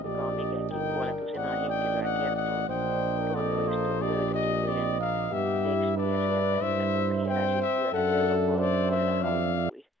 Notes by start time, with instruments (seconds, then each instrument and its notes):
0.03 tuba A#1, trombone D4, french horn G4, trumpet D5, flugelhorn D#5
0.36 flugelhorn D#5
0.69 tuba G1, trombone D#4, french horn A#4, flugelhorn D#5, trumpet G5
1.04 trombone D4
1.35 tuba A1, trombone C4, french horn D5, flugelhorn D#5, trumpet F#5
1.69 trombone D4, trumpet G5
2.02 french horn D5, flugelhorn D#5, trumpet F#5
2.36 flugelhorn D#5, trumpet F#5
2.68 tuba A#1, trombone D4, french horn C5, flugelhorn D#5, trumpet G5
3.19 french horn A#4
3.35 trombone C4, french horn A4, trumpet D5, flugelhorn D#5
3.68 trombone A#3, trumpet C5
4.01 trombone D4, french horn G4, trumpet D5, flugelhorn D#5
4.34 trumpet D#5, flugelhorn D#5
4.67 trombone C4, trumpet D5, flugelhorn D#5
5.00 trombone A#3, trumpet F5
5.31 tuba G2, trombone B3, french horn G4, flugelhorn E5, trumpet E5
5.65 trombone E4
5.97 trombone D4, french horn B4, trumpet D5, flugelhorn E5
6.29 trombone D4
6.61 tuba G2, trombone E4, french horn C5, flugelhorn E5, trumpet E5
7.27 trombone C4, french horn C5, trumpet G5
7.62 trumpet E5
7.93 tuba F#2, trombone D4, french horn A4, flugelhorn E5, trumpet F#5
8.58 french horn C5, trumpet D5, flugelhorn E5
8.91 trumpet E5
9.23 tuba F2, french horn D5, flugelhorn E5, trumpet F5
9.55 flugelhorn E5